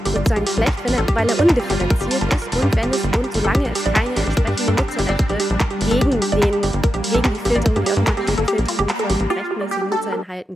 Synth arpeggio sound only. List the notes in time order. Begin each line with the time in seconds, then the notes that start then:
0.05 G4
0.16 D5
0.36 G4
0.47 G4
0.67 A#4
0.77 G4
0.98 A4
1.08 G4
1.29 G4
1.39 D5
1.60 G4
1.70 G4
1.90 A#4
2.01 G4
2.11 A5
2.21 A5
2.31 F4
2.42 A#4
2.52 A5
2.62 G4
2.83 G4
2.93 G4
3.14 A#4
3.24 G4
3.45 A4
3.55 G4
3.75 G4
3.86 D5
4.06 G4
4.16 G4
4.37 A#4
4.47 G4
4.68 A4
4.78 G4
4.99 G4
5.09 D5
5.29 G4
5.40 G4
5.60 A#4
5.71 G4
5.91 A4
6.01 G4
6.22 G4
6.32 D5
6.53 G4
6.63 G4
6.84 A#4
6.94 G4
7.14 A4
7.25 G4
7.45 G4
7.56 D5
7.76 G4
7.86 G4
8.07 A#4
8.17 G4
8.38 A4
8.48 G4
8.68 F4
8.79 G4
8.99 A4
9.10 G4
9.30 G4
9.51 G4
9.61 D5
9.82 G4
9.92 G4
10.12 A#4